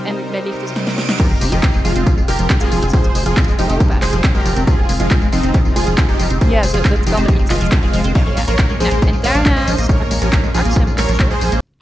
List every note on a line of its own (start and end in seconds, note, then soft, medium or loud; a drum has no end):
0.00 1.16 C3 medium
0.00 1.16 G3 medium
0.00 1.16 D#4 medium
0.00 1.16 A#4 medium
0.00 1.16 C5 medium
0.33 reverse cymbal medium
0.76 snare medium
0.87 snare medium
0.98 snare medium
1.09 snare medium
1.20 1.28 F3 loud
1.20 11.59 G#3 medium
1.20 8.11 C4 medium
1.20 8.11 F4 medium
1.20 1.47 G4 medium
1.20 1.47 A#4 loud
1.20 kick loud
1.20 closed hi-hat medium
1.20 crash loud
1.20 tambourine soft
1.20 impact medium
1.31 1.38 F1 medium
1.31 1.34 F3 medium
1.41 1.49 F1 loud
1.41 1.45 G#3 medium
1.41 open hi-hat loud
1.41 tambourine medium
1.52 1.60 F1 medium
1.52 1.60 F3 medium
1.52 1.80 D#4 medium
1.52 1.80 G4 loud
1.52 closed hi-hat medium
1.52 tambourine soft
1.63 1.68 C4 medium
1.63 kick loud
1.63 clap loud
1.63 closed hi-hat medium
1.63 tambourine soft
1.74 1.82 F1 medium
1.74 1.79 G#3 medium
1.74 tambourine soft
1.85 1.93 F1 loud
1.85 1.93 F3 loud
1.85 2.21 G#3 medium
1.85 2.21 F4 medium
1.85 open hi-hat medium
1.85 tambourine medium
1.96 2.04 F1 medium
1.96 2.04 C4 medium
1.96 closed hi-hat medium
1.96 tambourine soft
2.07 2.14 F3 loud
2.07 kick loud
2.07 closed hi-hat medium
2.07 tambourine soft
2.17 2.25 F1 medium
2.17 2.21 F3 medium
2.17 tambourine soft
2.28 2.36 F1 loud
2.28 2.31 G#3 medium
2.28 2.56 G4 medium
2.28 2.56 A#4 loud
2.28 open hi-hat loud
2.28 tambourine medium
2.39 2.47 F1 medium
2.39 2.47 F3 medium
2.39 closed hi-hat medium
2.39 tambourine soft
2.50 2.55 C4 medium
2.50 kick loud
2.50 clap loud
2.50 closed hi-hat medium
2.50 tambourine soft
2.61 2.69 F1 medium
2.61 2.66 G#3 medium
2.61 2.88 F4 medium
2.61 2.88 G#4 medium
2.61 tambourine soft
2.72 2.80 F1 medium
2.72 2.80 F3 loud
2.72 open hi-hat loud
2.72 tambourine medium
2.83 2.91 F1 medium
2.83 2.90 C4 medium
2.83 closed hi-hat medium
2.83 tambourine soft
2.93 3.01 F3 loud
2.93 3.21 G#4 medium
2.93 3.21 C5 loud
2.93 kick loud
2.93 closed hi-hat medium
2.93 tambourine soft
3.04 3.12 F1 medium
3.04 3.08 F3 medium
3.15 3.23 F1 loud
3.15 3.18 G#3 medium
3.15 open hi-hat loud
3.15 tambourine medium
3.26 3.34 F1 medium
3.26 3.34 F3 medium
3.26 3.54 F4 medium
3.26 3.54 G#4 loud
3.26 closed hi-hat medium
3.26 tambourine soft
3.37 3.42 C4 medium
3.37 kick loud
3.37 clap loud
3.37 closed hi-hat medium
3.37 tambourine soft
3.48 3.56 F1 medium
3.48 3.53 G#3 medium
3.48 tambourine soft
3.59 3.67 F1 loud
3.59 3.67 F3 loud
3.59 3.95 D#4 medium
3.59 3.95 G4 loud
3.59 open hi-hat medium
3.59 tambourine medium
3.70 3.78 F1 medium
3.70 3.77 C4 medium
3.70 closed hi-hat medium
3.70 tambourine soft
3.80 3.88 F3 loud
3.80 kick loud
3.80 closed hi-hat medium
3.80 tambourine soft
3.91 3.99 F1 medium
3.91 3.94 F3 medium
3.91 tambourine soft
4.02 4.10 F1 loud
4.02 4.05 G#3 medium
4.02 4.30 G#4 medium
4.02 4.30 C5 loud
4.02 clap medium
4.02 open hi-hat loud
4.02 tambourine medium
4.13 4.21 F1 medium
4.13 4.21 F3 medium
4.13 closed hi-hat medium
4.13 tambourine soft
4.24 4.29 C4 medium
4.24 kick loud
4.24 clap loud
4.24 closed hi-hat medium
4.24 tambourine soft
4.35 4.43 F1 medium
4.35 4.40 G#3 medium
4.35 4.62 G4 medium
4.35 4.62 A#4 medium
4.35 tambourine soft
4.46 4.54 F1 loud
4.46 4.54 F3 loud
4.46 open hi-hat medium
4.46 tambourine medium
4.56 4.65 F1 medium
4.56 4.64 C4 medium
4.56 closed hi-hat medium
4.56 tambourine soft
4.67 4.75 F3 loud
4.67 4.95 F4 medium
4.67 4.95 G#4 loud
4.67 kick loud
4.67 closed hi-hat medium
4.67 tambourine soft
4.78 4.86 F1 medium
4.78 4.81 F3 medium
4.89 4.97 F1 loud
4.89 4.92 G#3 medium
4.89 open hi-hat loud
4.89 tambourine medium
5.00 5.08 F1 medium
5.00 5.08 F3 medium
5.00 5.27 G#3 medium
5.00 5.27 F4 loud
5.00 closed hi-hat medium
5.00 tambourine soft
5.11 5.16 C4 medium
5.11 kick loud
5.11 clap loud
5.11 closed hi-hat medium
5.11 tambourine soft
5.22 5.30 F1 medium
5.22 5.27 G#3 medium
5.22 tambourine soft
5.32 5.41 F1 loud
5.32 5.40 F3 loud
5.32 5.69 C4 medium
5.32 5.69 D#4 medium
5.32 open hi-hat medium
5.32 tambourine medium
5.43 5.52 F1 medium
5.43 5.51 C4 medium
5.43 closed hi-hat medium
5.43 tambourine soft
5.54 5.62 F3 loud
5.54 kick loud
5.54 closed hi-hat medium
5.54 tambourine soft
5.65 5.73 F1 medium
5.65 5.68 F3 medium
5.65 tambourine soft
5.76 5.84 F1 loud
5.76 5.79 G#3 medium
5.76 6.03 F4 medium
5.76 6.03 G#4 loud
5.76 open hi-hat loud
5.76 tambourine medium
5.87 5.95 F1 medium
5.87 5.95 F3 medium
5.87 closed hi-hat medium
5.87 tambourine soft
5.98 6.03 C4 medium
5.98 kick loud
5.98 clap loud
5.98 closed hi-hat medium
5.98 tambourine soft
6.09 6.17 F1 medium
6.09 6.14 G#3 medium
6.09 6.36 D#4 medium
6.09 6.36 G4 medium
6.09 tambourine soft
6.19 6.28 F1 medium
6.19 6.27 F3 loud
6.19 open hi-hat loud
6.19 tambourine medium
6.30 6.39 F1 medium
6.30 6.38 C4 medium
6.30 closed hi-hat medium
6.30 tambourine soft
6.41 6.49 F3 loud
6.41 6.69 G#4 medium
6.41 6.69 C5 loud
6.41 kick loud
6.41 closed hi-hat medium
6.41 tambourine soft
6.52 6.60 F1 medium
6.52 6.55 F3 medium
6.63 6.71 F1 loud
6.63 6.66 G#3 medium
6.63 open hi-hat loud
6.63 tambourine medium
6.74 6.82 F1 medium
6.74 6.82 F3 medium
6.74 7.01 F4 medium
6.74 7.01 G#4 medium
6.74 closed hi-hat medium
6.74 tambourine soft
6.85 6.90 C4 medium
6.85 kick loud
6.85 clap loud
6.85 closed hi-hat medium
6.85 tambourine soft
6.96 7.04 F1 medium
6.96 7.01 G#3 medium
6.96 tambourine soft
7.07 7.15 F1 loud
7.07 7.15 F3 loud
7.07 7.43 D#4 medium
7.07 7.43 G4 loud
7.07 open hi-hat loud
7.07 tambourine medium
7.17 7.26 F1 medium
7.17 7.25 C4 medium
7.17 closed hi-hat medium
7.17 tambourine soft
7.28 7.36 F3 loud
7.28 kick loud
7.28 closed hi-hat medium
7.28 tambourine soft
7.39 7.47 F1 medium
7.39 7.42 F3 medium
7.39 tambourine soft
7.50 7.58 F1 loud
7.50 7.77 G#3 medium
7.50 7.53 G#3 medium
7.50 7.78 F4 loud
7.50 clap medium
7.50 open hi-hat loud
7.50 tambourine medium
7.61 7.69 F1 medium
7.61 7.69 F3 medium
7.61 closed hi-hat medium
7.61 tambourine soft
7.72 7.77 C4 medium
7.72 kick loud
7.72 clap loud
7.72 closed hi-hat medium
7.72 tambourine soft
7.83 7.91 F1 medium
7.83 7.88 G#3 medium
7.83 8.10 G#3 medium
7.83 8.10 F4 medium
7.83 tambourine soft
7.93 8.02 F1 loud
7.93 8.01 F3 loud
7.93 open hi-hat loud
7.93 tambourine medium
8.04 8.12 F1 medium
8.04 8.12 C4 medium
8.04 closed hi-hat medium
8.04 tambourine soft
8.15 8.23 F3 loud
8.15 11.60 A#3 medium
8.15 11.60 C#4 medium
8.15 8.43 C#5 medium
8.15 8.43 F5 loud
8.15 kick loud
8.15 closed hi-hat medium
8.15 tambourine soft
8.26 8.34 A#1 medium
8.26 8.29 F3 medium
8.37 8.45 A#1 loud
8.37 8.40 G#3 medium
8.37 open hi-hat loud
8.37 tambourine medium
8.48 8.56 A#1 medium
8.48 8.56 F3 medium
8.48 8.75 A#4 medium
8.48 8.75 C#5 loud
8.48 closed hi-hat medium
8.48 tambourine soft
8.59 8.64 A#3 medium
8.59 kick loud
8.59 clap loud
8.59 closed hi-hat medium
8.59 tambourine soft
8.69 8.78 A#1 medium
8.69 8.75 G#3 medium
8.69 tambourine soft
8.80 8.88 A#1 loud
8.80 8.88 F3 loud
8.80 9.17 G#4 medium
8.80 9.17 C5 medium
8.80 open hi-hat medium
8.80 tambourine medium
8.91 8.99 A#1 medium
8.91 8.99 A#3 medium
8.91 closed hi-hat medium
8.91 tambourine soft
9.02 9.10 F3 loud
9.02 kick loud
9.02 closed hi-hat medium
9.02 tambourine soft
9.13 9.21 A#1 medium
9.13 9.16 F3 medium
9.13 tambourine soft
9.24 9.32 A#1 loud
9.24 9.27 G#3 medium
9.24 9.51 C#5 medium
9.24 9.51 F5 loud
9.24 open hi-hat loud
9.24 tambourine medium
9.35 9.43 A#1 medium
9.35 9.43 F3 medium
9.35 closed hi-hat medium
9.35 tambourine soft
9.46 9.51 A#3 medium
9.46 kick loud
9.46 clap loud
9.46 closed hi-hat medium
9.46 tambourine soft
9.56 9.65 A#1 medium
9.56 9.62 G#3 medium
9.56 9.84 C5 medium
9.56 9.84 D#5 medium
9.56 tambourine soft
9.67 9.75 A#1 loud
9.67 9.75 F3 loud
9.67 open hi-hat medium
9.67 tambourine medium
9.78 9.86 A#1 medium
9.78 9.86 A#3 medium
9.78 closed hi-hat medium
9.78 tambourine soft
9.89 9.97 F3 loud
9.89 10.17 A#4 medium
9.89 10.17 C#5 loud
9.89 kick loud
9.89 closed hi-hat medium
9.89 tambourine soft
10.00 10.08 A#1 medium
10.00 10.03 F3 medium
10.11 10.19 A#1 loud
10.11 10.14 G#3 medium
10.11 open hi-hat loud
10.11 tambourine medium
10.22 10.30 A#1 medium
10.22 10.30 F3 medium
10.22 10.49 C#4 medium
10.22 10.49 A#4 loud
10.22 closed hi-hat medium
10.22 tambourine soft
10.33 10.38 A#3 medium
10.33 kick loud
10.33 clap loud
10.33 closed hi-hat medium
10.33 tambourine soft
10.44 10.52 A#1 medium
10.44 10.49 G#3 medium
10.44 tambourine soft
10.54 10.62 A#1 loud
10.54 10.62 F3 loud
10.54 10.91 F4 medium
10.54 10.91 G#4 loud
10.54 open hi-hat medium
10.54 tambourine medium
10.65 10.73 A#1 medium
10.65 10.73 A#3 medium
10.65 closed hi-hat medium
10.65 tambourine soft
10.76 10.84 F3 loud
10.76 kick loud
10.76 closed hi-hat medium
10.76 tambourine soft
10.87 10.95 A#1 medium
10.87 10.90 F3 medium
10.87 tambourine soft
10.98 11.06 A#1 loud
10.98 11.01 G#3 medium
10.98 11.25 A#4 medium
10.98 11.25 C#5 loud
10.98 clap medium
10.98 open hi-hat loud
10.98 tambourine medium
11.09 11.17 A#1 medium
11.09 11.17 F3 medium
11.09 closed hi-hat medium
11.09 tambourine soft
11.20 11.25 A#3 medium
11.20 kick loud
11.20 clap loud
11.20 closed hi-hat medium
11.20 tambourine soft
11.30 11.39 A#1 medium
11.30 11.36 G#3 medium
11.30 11.58 G#4 medium
11.30 11.58 C5 medium
11.30 tambourine soft
11.41 11.49 A#1 loud
11.41 11.49 F3 loud
11.41 open hi-hat medium
11.41 tambourine medium
11.52 11.60 A#1 medium
11.52 11.60 A#3 medium
11.52 closed hi-hat medium
11.52 tambourine soft